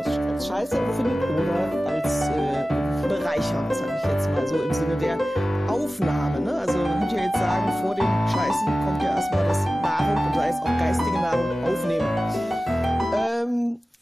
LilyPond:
<<
  \new Staff \with { instrumentName = "Grand piano" } { \time 2/4 \key g \major \tempo 4 = 90 d''4 b'16 a'16 b'16 c''16 | b'16 e''16 d''16 e''16 d''16 fis''16 g''16 e''16 | d''8 c''16 d''8. c''16 e''16 | d''8 c''16 b'8. a'16 c''16 |
b'4 r4 | c''16 g''16 fis''16 g''16 fis''16 a''16 fis''8 | a''8 b''16 a''8. g''16 fis''16 | d''16 a''16 g''16 a''16 g''16 a''16 g''8 |
aes''8 b''16 aes''16 c''16 b'16 c''16 d''16 | cis''16 fis''16 e''16 fis''16 e''16 g''16 b''16 g''16 | }
  \new Staff \with { instrumentName = "Grand piano" } { \clef bass \time 2/4 \key g \major <d, d>8 <fis c' d'>8 <a,, a,>8 <fis,, fis,>8 | <g,, g,>8 <g b d'>8 <d, d>8 <g b d'>8 | <d, d>8 <fis c' d'>8 <a,, a,>8 <fis c' d'>8 | <g,, g,>8 <g b d'>8 <d, d>8 <g b d'>8 |
<g,, g,>8 <g b d'>8 <d, d>8 <g b d'>8 | <d, d>8 <fis a d'>8 <a,, a,>8 <fis a d'>8 | <a,, a,>8 <fis c' d'>8 <d, d>8 <fis c' d'>8 | <g,, g,>8 <d b d'>8 <d, d>8 <d b d'>8 |
<e,, e,>8 <e b d'>8 <b,, b,>8 <e b d'>8 | <a,, a,>8 <g a e'>8 <e,, e,>8 <g a e'>8 | }
>>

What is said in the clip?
als Scheiße empfindet oder als äh, bereichernd, sage ich jetzt mal so im Sinne der Aufnahme. Ne? Also man könnte ja jetzt sagen, vor dem Scheißen kommt ja erstmal das Nahrung und sei es auch geistige Nahrung aufnehmen. Ähm,